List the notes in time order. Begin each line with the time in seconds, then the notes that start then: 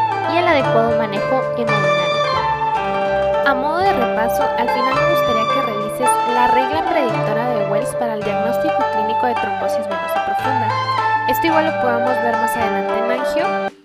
Already playing: A2 A4 A5
0.10 G4 G5
0.23 E4 E5
0.60 D3
0.64 D4 D5
0.91 A3
1.16 D4 C5
1.67 D3 D5
1.72 D6
1.76 D5
1.84 D5
1.91 D5
1.98 D5
2.06 D5
2.14 D5
2.23 C5
2.27 C6
2.36 A4
2.41 A5
2.75 G3 G4
2.79 G4 G5
2.84 G4
2.94 G4
3.01 D4 G4
3.08 G4
3.16 G4
3.22 G4
3.33 G4 A4
3.85 G3 G4 G5
3.94 E5
4.01 G4 G5
4.19 C6 D6
4.26 G5 A5
4.32 D5 E5
4.39 A4 C5
4.47 A5
4.68 C5
4.75 C6
4.89 E5 E6
4.93 D3 D5
5.00 D6
5.23 A3
5.48 D4 C5
6.02 A4 A5
6.13 A4
6.19 A4
6.29 A4
6.35 A4
6.42 A4
6.49 A4
6.58 G4 G5
6.84 E4 E5
7.09 D3 D4
7.13 D4 D5
7.59 E5
7.69 D5
7.79 C5
7.89 D5
8.21 G3 G4 G5
8.68 G4
8.80 A4 A5
9.36 G4 G5
9.62 D5
9.91 E4 E5
10.15 G4 G5
10.39 A2
10.43 A4 A5
10.70 C5 C6
10.98 A4 A5
11.25 A5
11.47 G3 G5
11.52 G4
11.78 G5
12.05 A4 A5
12.33 A4 A5
12.54 G3
12.60 G4 G5
12.89 E4 E5
13.16 D4 D5
13.39 G3
13.43 G4 G5